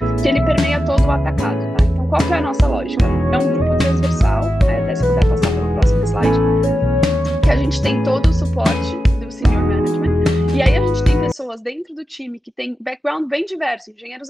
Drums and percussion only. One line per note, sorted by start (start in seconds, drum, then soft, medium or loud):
0.18 closed hi-hat medium
0.57 snare loud
0.57 closed hi-hat medium
0.98 kick medium
0.98 closed hi-hat medium
1.38 closed hi-hat medium
1.79 kick medium
1.79 closed hi-hat medium
2.19 snare loud
2.19 closed hi-hat medium
2.60 kick loud
2.60 closed hi-hat medium
2.99 kick loud
2.99 closed hi-hat medium
3.40 closed hi-hat medium
3.80 snare loud
3.80 closed hi-hat medium
4.03 snare soft
4.21 kick medium
4.21 closed hi-hat medium
4.42 closed hi-hat soft
4.61 kick medium
4.61 closed hi-hat medium
5.02 closed hi-hat medium
5.22 kick medium
5.42 snare loud
5.42 closed hi-hat medium
5.82 kick loud
5.82 open hi-hat soft
6.23 closed hi-hat medium
6.63 closed hi-hat medium
7.03 snare loud
7.03 closed hi-hat medium
7.25 snare soft
7.43 kick medium
7.43 closed hi-hat medium
7.64 closed hi-hat soft
7.83 closed hi-hat medium
8.24 kick medium
8.24 closed hi-hat medium
8.45 closed hi-hat medium
8.65 snare loud
8.65 closed hi-hat medium
9.05 kick medium
9.05 closed hi-hat medium
9.45 kick loud
9.45 closed hi-hat medium
9.86 closed hi-hat medium
10.26 snare loud
10.26 closed hi-hat medium
10.48 snare soft
10.66 kick medium
10.66 closed hi-hat medium
10.87 closed hi-hat soft
11.06 kick medium
11.06 closed hi-hat medium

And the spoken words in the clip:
que ele permeia todo o atacado, tá? Então, qual que é a nossa lógica? É um grupo transversal, até se puder passar pelo próximo slide, que a gente tem todo o suporte do senior management, e aí a gente tem pessoas dentro do time que tem background bem diverso, engenheiros